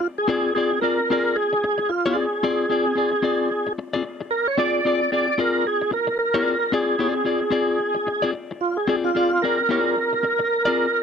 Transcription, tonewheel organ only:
0.00 0.08 F4 medium
0.18 0.28 G#4 medium
0.29 0.54 G#4 medium
0.55 0.80 G#4 loud
0.81 1.37 A#4 loud
1.36 1.91 G#4 loud
1.89 2.17 F4 medium
2.15 3.73 G#4 medium
4.31 4.47 A#4 loud
4.48 4.58 C#5 loud
4.58 5.11 D5 loud
5.12 5.39 D5 loud
5.40 5.67 A#4 loud
5.67 5.91 G#4 loud
5.93 6.18 A#4 loud
6.19 6.74 A#4 loud
6.74 8.31 G#4 medium
8.61 8.78 F4 medium
8.77 8.88 G#4 medium
8.89 8.96 G#4 medium
9.04 9.43 F4 loud
9.42 11.03 A#4 loud

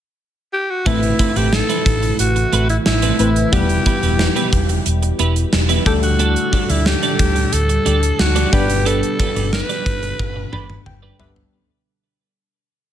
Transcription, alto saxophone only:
0.53 0.72 G4 medium
0.70 0.88 F#4 medium
0.87 1.38 E4 medium
1.37 1.55 G4 medium
1.54 2.19 A4 loud
2.20 2.66 F#4 medium
2.70 2.77 E4 medium
2.87 3.55 E4 medium
3.53 4.86 G4 medium
5.87 5.94 G4 medium
6.03 6.71 F#4 medium
6.70 6.88 E4 medium
6.86 7.55 G4 medium
7.53 8.21 A4 medium
8.20 8.55 F#4 medium
8.53 8.88 G4 medium
8.87 9.53 A4 loud
9.53 10.82 B4 loud

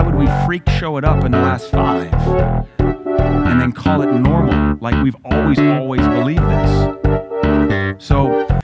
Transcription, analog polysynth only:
0.13 0.26 D4 medium
0.13 0.26 G4 medium
0.13 0.26 A#4 medium
0.13 0.26 D5 medium
1.05 1.18 C#4 medium
1.05 1.19 F#4 medium
1.05 1.19 A4 medium
1.05 1.19 E5 medium
1.32 1.45 C#4 loud
1.32 1.45 F#4 medium
1.32 1.45 A4 medium
1.32 1.45 E5 loud
1.58 1.65 A4 medium
1.58 1.66 E5 loud
1.72 1.97 C#4 medium
1.72 1.97 F#4 medium
1.72 1.97 A4 medium
1.72 1.97 E5 loud
2.26 2.38 C#4 medium
2.26 2.38 F#4 medium
2.26 2.39 A4 loud
2.26 2.39 C#5 loud
2.79 2.90 D4 loud
2.79 2.91 F#4 loud
2.79 2.91 G4 medium
2.79 2.91 E5 loud
3.05 3.47 D4 medium
3.05 3.47 F#4 medium
3.05 3.47 G4 medium
3.05 3.47 E5 medium
3.97 4.16 D4 medium
3.97 4.16 F#4 medium
3.97 4.16 G4 medium
3.97 4.17 E5 medium
4.38 4.51 D4 medium
4.38 4.51 F#4 medium
4.38 4.51 G4 medium
4.38 4.51 E5 medium
5.30 5.43 D4 medium
5.30 5.43 F#4 medium
5.30 5.43 C#5 medium
5.30 5.44 E5 medium
5.57 5.70 D4 medium
5.57 5.70 F#4 medium
5.57 5.70 C#5 medium
5.57 5.70 E5 loud
5.83 5.90 C#5 medium
5.83 5.90 E5 loud
5.97 6.21 D4 medium
5.97 6.22 F#4 medium
5.97 6.22 C#5 medium
5.97 6.22 E5 loud
6.36 6.90 D4 medium
6.36 6.90 G4 medium
6.36 6.90 A#4 medium
6.36 6.90 E5 loud
7.03 7.15 D4 loud
7.03 7.15 G4 medium
7.03 7.15 A#4 medium
7.03 7.15 E5 loud
7.30 7.72 D4 medium
7.30 7.72 G4 medium
7.30 7.72 A#4 medium
7.30 7.72 E5 medium
8.22 8.41 D4 medium
8.22 8.41 G4 medium
8.22 8.41 A#4 medium
8.22 8.42 G5 loud

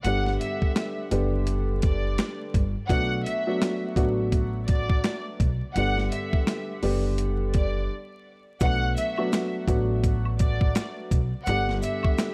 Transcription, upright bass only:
0.04 0.36 G1 loud
1.11 2.14 F#1 medium
2.54 2.74 G1 loud
2.90 3.22 B1 loud
3.96 5.00 A1 medium
5.40 5.59 B1 medium
5.76 6.08 G1 loud
6.83 7.86 F#1 medium
8.61 8.93 B1 loud
9.68 10.71 A1 medium
11.11 11.31 B1 medium
11.47 11.79 G1 loud

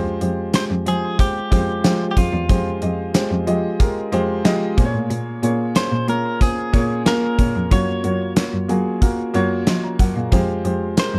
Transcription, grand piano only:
0.21 0.41 G#3 medium
0.21 0.41 F4 medium
0.21 0.41 G4 medium
0.21 0.41 C5 medium
0.53 0.73 G#3 medium
0.53 0.74 F4 medium
0.53 0.74 G4 medium
0.53 0.74 C5 medium
0.86 1.06 G#3 medium
0.86 1.06 F4 medium
0.86 1.06 G4 medium
0.86 1.07 C5 medium
1.18 1.38 G#3 medium
1.18 1.39 F4 medium
1.18 1.39 G4 medium
1.18 1.39 C5 medium
1.51 1.71 G#3 medium
1.51 1.71 F4 medium
1.51 1.71 G4 medium
1.51 1.72 C5 medium
1.84 2.04 G#3 medium
1.84 2.04 F4 medium
1.84 2.04 G4 medium
1.84 2.04 C5 loud
2.16 2.36 G#3 medium
2.16 2.37 F4 medium
2.16 2.37 G4 medium
2.16 2.37 C5 medium
2.49 2.69 G#3 medium
2.49 2.69 F4 medium
2.49 2.69 G4 medium
2.49 2.70 C5 medium
2.81 3.02 G#3 medium
2.81 3.02 F4 medium
2.81 3.02 G4 medium
2.81 3.02 D#5 medium
3.14 3.34 G#3 medium
3.14 3.34 F4 medium
3.14 3.35 G4 medium
3.14 3.35 C5 medium
3.47 3.67 G#3 medium
3.47 3.67 F4 medium
3.47 3.67 G4 medium
3.47 3.67 D#5 medium
3.79 4.00 G#3 medium
3.79 4.00 F4 medium
3.79 4.00 G4 medium
3.79 4.00 A#4 medium
4.12 4.32 G#3 loud
4.12 4.32 F4 medium
4.12 4.32 G4 loud
4.12 4.33 C5 loud
4.45 4.65 G#3 loud
4.45 4.65 F4 loud
4.45 4.65 G4 loud
4.45 4.65 D#5 loud
4.77 5.72 A#2 medium
4.77 5.30 A#3 medium
4.77 5.30 F4 medium
4.77 5.30 G#4 medium
4.77 4.85 C5 medium
4.85 5.34 C#5 loud
5.42 5.63 A#3 medium
5.42 5.63 F4 medium
5.42 5.63 G#4 medium
5.42 5.63 C#5 medium
5.75 5.95 A#3 medium
5.75 5.95 F4 medium
5.75 5.95 G#4 medium
5.75 5.96 C#5 medium
6.08 6.28 A#3 medium
6.08 6.28 F4 medium
6.08 6.28 G#4 medium
6.08 6.28 C#5 medium
6.40 6.60 A#3 medium
6.40 6.60 F4 medium
6.40 6.61 G#4 medium
6.40 6.61 C5 medium
6.73 6.93 A#3 medium
6.73 6.93 F4 medium
6.73 6.93 G#4 medium
6.73 6.93 C#5 loud
7.05 7.26 A#3 medium
7.05 7.26 F4 medium
7.05 7.26 G#4 medium
7.05 7.26 A#4 loud
7.38 7.58 A#3 medium
7.38 7.58 F4 medium
7.38 7.59 G#4 medium
7.38 7.59 C#5 medium
7.71 7.91 A#3 medium
7.71 7.91 F4 medium
7.71 7.91 F#4 medium
7.71 7.91 C#5 medium
8.03 8.23 A#3 medium
8.03 8.24 F4 medium
8.03 8.24 F#4 medium
8.03 8.24 C#5 medium
8.36 8.56 A#3 medium
8.36 8.56 F4 medium
8.36 8.56 F#4 medium
8.36 8.57 C#5 medium
8.69 8.89 A#3 medium
8.69 8.89 F4 medium
8.69 8.89 F#4 medium
8.69 8.89 G#4 medium
9.01 9.21 A#3 medium
9.01 9.22 F4 medium
9.01 9.22 F#4 medium
9.01 9.22 A#4 medium
9.34 9.54 A#3 loud
9.34 9.54 F4 medium
9.34 9.54 F#4 loud
9.34 9.54 C#5 loud
9.67 9.83 D#5 soft
9.67 9.83 C6 medium
9.83 9.99 C#5 medium
9.83 9.99 A#5 medium
10.00 10.15 A#4 medium
10.00 10.15 F#5 medium
10.16 10.47 G#4 soft
10.16 10.47 F5 medium
10.32 10.52 G#3 loud
10.32 10.52 F4 loud
10.32 10.52 G4 loud
10.32 10.52 C5 loud
10.64 10.84 G#3 medium
10.64 10.84 F4 medium
10.64 10.85 G4 medium
10.64 10.85 C5 medium
10.97 11.17 G#3 medium
10.97 11.17 F4 medium
10.97 11.17 G4 medium
10.97 11.17 A#4 medium

